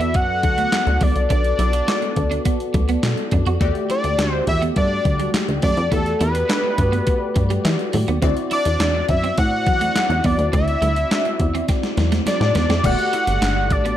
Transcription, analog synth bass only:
0.00 0.16 E2 medium
0.15 0.45 F#2 medium
0.44 0.67 D2 medium
0.87 0.98 D2 medium
1.01 1.13 C#2 loud
1.16 1.27 C2 medium
1.30 1.53 B1 loud
1.59 1.82 B1 medium
2.17 2.40 D2 medium
2.74 2.98 D2 medium
3.03 3.15 B2 medium
3.32 3.44 F#2 medium
3.46 3.58 F2 medium
3.61 3.72 E2 loud
4.04 4.16 D2 medium
4.19 4.42 D2 medium
4.48 4.71 E2 medium
4.76 5.00 G2 medium
5.05 5.28 D2 medium
5.48 5.60 D2 medium
5.63 5.75 F#2 loud
5.77 5.89 F2 loud
5.92 6.15 E2 loud
6.21 6.44 E2 loud
6.78 7.01 G2 medium
7.36 7.59 G2 medium
7.65 7.76 E3 loud
7.94 8.05 A2 medium
8.08 8.20 D#2 medium
8.22 8.34 D2 loud
8.66 8.77 E2 medium
8.80 9.03 E2 medium
9.09 9.32 F#2 medium
9.38 9.68 A2 medium
9.67 9.90 E2 medium
10.09 10.21 E2 medium
10.25 10.36 E2 medium
10.38 10.50 D#2 medium
10.53 10.76 D2 loud
10.82 11.05 D2 medium
11.40 11.63 E2 medium
11.97 12.21 E2 medium
12.41 12.52 A2 medium
12.55 12.67 E2 medium
12.69 12.81 F2 medium
12.84 12.96 E1 loud
13.27 13.39 G1 medium
13.42 13.72 G1 loud
13.71 13.94 A1 medium

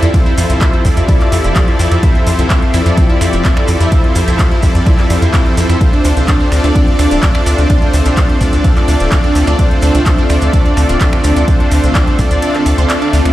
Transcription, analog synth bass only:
0.03 0.10 F2 medium
0.38 0.46 F2 medium
0.50 0.58 C2 medium
0.85 0.93 F2 medium
0.97 1.05 F2 medium
1.32 1.40 F2 loud
1.44 1.52 F1 medium
1.79 1.88 F2 loud
1.92 1.99 F2 medium
2.27 2.35 F2 loud
2.39 2.47 C2 medium
2.74 2.82 F2 medium
2.86 2.94 F2 medium
3.21 3.29 F2 loud
3.33 3.41 F1 medium
3.68 3.77 F2 medium
3.81 3.88 F2 medium
4.16 4.24 F2 loud
4.28 4.35 C2 medium
4.63 4.71 F2 medium
4.75 4.83 F2 medium
5.10 5.18 F2 loud
5.22 5.30 F2 medium
5.57 5.65 F2 medium
5.70 5.77 F2 medium
6.05 6.13 D2 loud
6.17 6.24 C2 medium
6.52 6.60 D2 loud
6.64 6.72 D2 medium
6.99 7.07 D2 loud
7.11 7.19 D1 medium
7.46 7.54 D2 medium
7.58 7.66 D2 medium
7.94 8.02 D2 loud
8.06 8.13 C2 medium
8.41 8.49 D2 loud
8.53 8.61 D2 medium
8.88 8.96 D2 medium
9.00 9.08 D1 medium
9.35 9.43 D2 medium
9.47 9.55 D2 medium
9.83 9.91 D2 loud
9.95 10.02 C2 medium
10.30 10.38 D2 loud
10.42 10.50 D2 medium
10.77 10.85 D2 loud
10.89 10.97 D1 medium
11.24 11.32 D2 loud
11.36 11.44 D2 medium
11.72 11.80 D2 loud
11.84 11.91 C2 medium
12.19 12.27 D2 loud
12.31 12.39 D2 medium
12.66 12.74 D2 loud
12.78 12.86 D2 medium
13.13 13.21 D2 loud
13.25 13.33 D2 medium

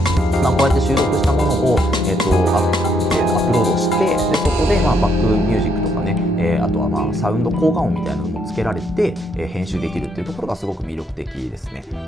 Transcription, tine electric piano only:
0.17 0.29 F3 medium
0.17 0.29 D#4 medium
0.17 0.29 G4 medium
0.17 0.30 G#4 medium
0.17 0.30 F5 loud
0.32 0.86 F3 medium
0.32 0.86 D#4 medium
0.32 0.86 G4 medium
0.32 0.86 G#4 medium
0.32 0.86 F5 loud
0.97 1.84 F3 medium
0.97 1.84 D#4 medium
0.97 1.84 G4 medium
0.97 1.84 G#4 medium
0.97 1.84 F5 medium
2.31 2.43 F3 medium
2.31 2.44 D#4 medium
2.31 2.44 G4 medium
2.31 2.44 G#4 medium
2.31 2.44 G#5 loud
2.47 3.00 F3 medium
2.47 3.00 D#4 medium
2.47 3.00 G4 medium
2.47 3.01 G#4 medium
2.47 2.53 B4 medium
2.54 3.04 C5 loud
3.11 3.98 F3 medium
3.11 3.98 D#4 medium
3.11 3.98 G#4 medium
3.11 3.19 G5 medium
3.11 3.37 C6 medium
3.19 3.38 G#5 medium
3.39 3.63 G#5 medium
3.65 3.90 G5 medium
3.92 4.07 C5 medium
3.92 4.17 F5 medium
3.92 4.07 G#5 medium
4.08 4.18 D#5 medium
4.08 4.33 C6 medium
4.19 4.44 D#5 medium
4.35 4.60 C5 medium
4.35 4.60 G#5 medium
4.44 8.88 F3 medium
4.44 8.89 D#4 medium
4.44 8.90 G4 medium
4.44 8.91 G#4 medium
4.48 8.93 F5 medium

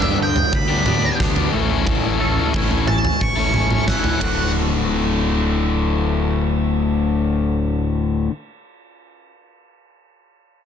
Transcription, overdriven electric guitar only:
0.00 0.36 G2 medium
0.00 0.36 D3 medium
0.00 0.19 B3 medium
0.00 0.19 D4 medium
0.00 0.19 G4 medium
0.05 0.18 G3 medium
0.19 muted overdriven electric guitar stroke soft
0.68 0.84 G3 medium
0.68 0.85 B3 medium
0.68 0.86 D4 medium
0.68 0.87 G4 medium
0.85 1.18 G3 medium
0.85 1.19 B3 medium
0.85 1.19 D4 medium
0.85 1.20 G4 medium
1.18 1.50 G2 medium
1.18 1.51 D3 medium
1.18 1.37 G3 medium
1.18 1.36 B3 medium
1.18 1.35 D4 medium
1.18 1.34 G4 loud
1.35 1.52 G3 medium
1.35 1.51 B3 soft
1.35 1.51 D4 medium
1.35 1.50 G4 medium
1.51 1.83 A2 medium
1.51 1.84 E3 medium
1.51 1.71 A3 medium
1.51 1.70 C#4 medium
1.51 1.69 E4 medium
1.51 1.68 A4 medium
1.69 1.85 A3 medium
1.69 1.86 C#4 medium
1.69 1.87 E4 medium
1.69 1.87 A4 medium
1.84 2.51 A2 medium
1.84 2.52 E3 medium
1.84 2.17 A3 medium
1.84 2.19 C#4 medium
1.84 2.20 E4 medium
1.84 2.20 A4 medium
2.19 2.53 A3 medium
2.19 2.53 C#4 medium
2.19 2.54 E4 medium
2.19 2.54 A4 medium
2.52 3.03 A2 medium
2.52 3.03 E3 medium
2.52 2.72 A3 medium
2.52 2.71 C#4 medium
2.52 2.70 E4 medium
2.52 2.68 A4 medium
2.69 2.86 A3 soft
2.69 2.86 C#4 soft
2.69 2.86 E4 medium
2.69 2.86 A4 medium
2.87 muted overdriven electric guitar stroke soft
3.36 3.51 A3 soft
3.36 3.53 C#4 medium
3.36 3.53 E4 medium
3.36 3.54 A4 medium
3.52 3.86 A3 medium
3.52 3.87 C#4 medium
3.52 3.87 E4 medium
3.52 3.88 A4 medium
3.85 4.18 A2 medium
3.85 4.20 E3 medium
3.85 4.04 A3 medium
3.85 4.03 C#4 medium
3.85 4.02 E4 medium
3.85 4.01 A4 medium
4.02 4.21 A3 soft
4.02 4.21 C#4 soft
4.02 4.20 E4 medium
4.02 4.20 A4 medium
4.18 8.27 D2 medium
4.18 8.29 A2 medium
4.22 8.31 D3 medium

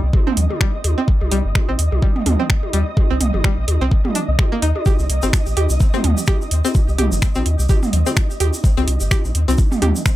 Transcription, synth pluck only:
0.27 0.30 C4 loud
0.61 0.69 G3 loud
0.98 1.00 C4 loud
1.32 1.40 G3 loud
1.69 1.71 C4 loud
2.02 2.11 G3 loud
2.39 2.42 C4 loud
2.73 2.82 G3 loud
3.10 3.13 C4 loud
3.44 3.53 G3 loud
3.81 3.84 C4 loud
4.15 4.19 D4 medium
4.52 4.59 A#3 loud
4.62 4.68 D#4 medium
4.86 4.95 G4 medium
5.23 5.26 C4 loud
5.57 5.65 G4 medium
5.94 5.96 C4 loud
6.28 6.36 G4 medium
6.65 6.67 C4 loud
6.98 7.07 G4 medium
7.35 7.38 C4 loud
7.69 7.78 G4 medium
8.06 8.09 C4 loud
8.40 8.49 G4 medium
8.77 8.80 C4 loud
9.11 9.20 G4 medium
9.48 9.51 C4 loud
9.82 9.91 G4 medium

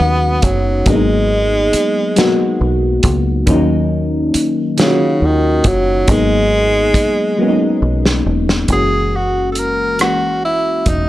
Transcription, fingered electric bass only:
0.00 0.39 D#2 medium
0.44 0.83 F#1 medium
0.87 1.69 G#1 loud
1.74 muted fingered electric bass stroke medium
2.61 3.00 B1 medium
3.04 3.43 C#2 medium
3.48 4.30 D#2 loud
4.35 muted fingered electric bass stroke medium
5.22 5.61 D#2 medium
5.65 6.04 F#1 medium
6.09 6.91 G#1 loud
6.95 muted fingered electric bass stroke soft
7.82 8.22 B1 medium
8.26 8.65 E1 medium
8.69 10.82 F#1 medium
10.87 11.08 E1 medium

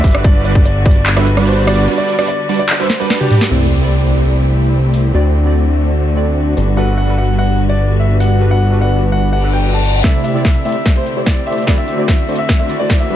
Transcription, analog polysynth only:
0.04 0.22 G3 medium
0.04 0.22 D4 medium
0.04 0.22 F#4 medium
0.04 0.22 B4 medium
0.04 0.22 D5 loud
0.24 0.53 G3 medium
0.24 0.53 D4 medium
0.24 0.53 F#4 medium
0.24 0.53 B4 medium
0.24 0.53 D5 medium
0.55 0.66 G3 medium
0.55 0.66 D4 medium
0.55 0.66 F#4 medium
0.55 0.66 B4 medium
0.55 0.66 D5 loud
0.85 0.96 G3 medium
0.85 0.97 D4 medium
0.85 0.97 F#4 medium
0.85 0.96 B4 medium
0.85 0.96 D5 medium
1.16 1.27 G3 medium
1.16 1.27 D4 medium
1.16 1.27 F#4 medium
1.16 1.27 B4 medium
1.16 1.27 E5 medium
1.37 1.65 G3 medium
1.37 1.65 D4 medium
1.37 1.65 F#4 medium
1.37 1.65 B4 medium
1.37 1.65 D5 medium
1.67 1.85 G3 medium
1.67 1.85 D4 medium
1.67 1.85 F#4 medium
1.67 1.85 B4 medium
1.67 1.85 D5 loud
1.87 2.16 G3 medium
1.87 2.16 D4 medium
1.87 2.16 F#4 medium
1.87 2.16 B4 medium
1.87 2.16 D5 medium
2.18 2.29 G3 loud
2.18 2.29 D4 medium
2.18 2.29 F#4 medium
2.18 2.29 B4 medium
2.18 2.29 D5 loud
2.49 2.60 G3 medium
2.49 2.60 D4 medium
2.49 2.60 F#4 medium
2.49 2.60 B4 medium
2.49 2.60 D5 loud
2.80 2.90 G3 medium
2.80 2.90 D4 medium
2.80 2.90 F#4 medium
2.80 2.90 B4 medium
2.80 2.90 E5 medium
3.00 3.18 G3 medium
3.00 3.18 D4 medium
3.00 3.18 F#4 medium
3.00 3.18 B4 medium
3.00 3.18 D5 medium
3.21 3.49 G3 medium
3.21 3.49 D4 medium
3.21 3.49 F#4 medium
3.21 3.49 B4 medium
3.21 3.49 D5 medium
3.51 5.12 A3 medium
3.51 5.12 E4 medium
3.51 5.12 G4 medium
3.51 5.12 C5 medium
3.51 5.12 D5 medium
5.14 6.55 A3 medium
5.14 6.55 D4 medium
5.14 6.55 F#4 medium
5.14 6.55 C5 medium
5.14 6.55 D5 medium
6.57 9.81 G3 medium
6.57 9.81 D4 medium
6.57 9.81 F#4 medium
6.57 9.81 B4 medium
6.57 9.81 D5 medium
10.04 10.32 A3 medium
10.04 10.32 E4 medium
10.04 10.32 G4 medium
10.04 10.32 C5 medium
10.04 10.32 D5 medium
10.35 10.45 A3 medium
10.35 10.45 E4 medium
10.35 10.45 G4 medium
10.35 10.45 C5 medium
10.35 10.45 D5 loud
10.65 10.76 A3 medium
10.65 10.76 E4 medium
10.65 10.76 G4 medium
10.65 10.76 C5 medium
10.65 10.76 D5 medium
10.96 11.06 A3 medium
10.96 11.06 E4 medium
10.96 11.06 G4 medium
10.96 11.06 C5 medium
10.96 11.06 E5 medium
11.16 11.44 A3 medium
11.16 11.44 E4 medium
11.16 11.44 G4 medium
11.16 11.44 C5 medium
11.16 11.44 D5 medium
11.47 11.65 A3 medium
11.47 11.65 E4 medium
11.47 11.65 G4 medium
11.47 11.65 C5 medium
11.47 11.65 D5 loud
11.67 11.96 A3 medium
11.67 11.96 D4 medium
11.67 11.96 F#4 medium
11.67 11.96 C5 medium
11.67 11.96 D5 medium
11.98 12.09 A3 medium
11.98 12.08 D4 medium
11.98 12.09 F#4 medium
11.98 12.09 C5 medium
11.98 12.09 D5 loud
12.28 12.39 A3 medium
12.28 12.39 D4 medium
12.28 12.39 F#4 medium
12.28 12.39 C5 medium
12.28 12.39 D5 medium
12.59 12.70 A3 medium
12.59 12.70 D4 medium
12.59 12.70 F#4 medium
12.59 12.70 C5 medium
12.59 12.70 E5 medium
12.80 13.08 A3 medium
12.80 13.08 D4 medium
12.80 13.08 F#4 medium
12.80 13.08 C5 medium
12.80 13.08 D5 medium
13.10 13.15 G3 medium
13.10 13.15 D4 medium
13.10 13.15 F#4 medium
13.10 13.15 B4 medium
13.10 13.15 D5 loud

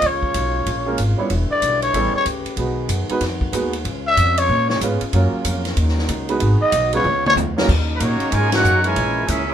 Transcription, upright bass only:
0.02 0.33 C#2 medium
0.34 0.65 B1 medium
0.66 0.97 A#1 loud
0.98 1.17 G#1 medium
1.30 1.49 E1 medium
1.62 1.93 B1 medium
1.94 2.13 A1 medium
2.25 2.44 C#2 medium
2.45 muted upright bass stroke soft
2.57 2.88 B1 medium
2.89 3.08 F#2 medium
3.09 muted upright bass stroke soft
3.21 3.52 F2 medium
3.52 3.84 D#2 medium
3.85 4.16 C#2 loud
4.17 4.48 F2 loud
4.49 4.80 A#2 medium
4.81 5.00 G#2 medium
5.01 muted upright bass stroke soft
5.13 5.32 F#2 loud
5.33 muted upright bass stroke soft
5.45 5.76 F2 loud
5.77 6.08 D#2 medium
6.09 6.40 C#2 medium
6.40 6.59 G#1 medium
6.61 muted upright bass stroke soft
6.72 7.03 B1 loud
7.04 7.35 C#2 loud
7.36 7.67 D2 loud
7.68 7.99 D#2 medium
8.00 8.19 A#2 loud
8.21 muted upright bass stroke soft
8.32 8.63 G#2 medium
8.64 8.95 F#2 medium
8.96 9.27 A#1 medium
9.28 9.53 C#2 medium

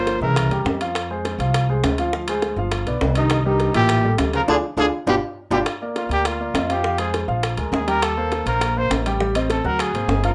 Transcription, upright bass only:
0.00 0.16 G1 medium
0.20 0.48 C2 medium
0.50 0.64 E2 medium
0.65 1.33 F2 medium
1.38 1.80 C2 medium
1.83 2.52 D2 medium
2.56 2.84 G1 medium
2.86 3.00 B1 medium
3.01 3.69 C2 medium
3.74 4.16 A1 medium
4.19 4.46 D2 medium
4.48 4.59 D2 medium
4.77 4.88 D2 medium
5.07 5.18 G1 medium
5.50 5.62 G1 medium
6.09 6.51 D2 medium
6.54 7.23 F2 loud
7.28 7.56 A#1 medium
7.57 7.71 D2 medium
7.72 8.41 D#2 medium
8.46 8.87 A#1 medium
8.90 9.59 A1 medium
9.64 9.92 D2 loud
9.94 10.08 G#1 medium
10.08 10.35 G1 medium

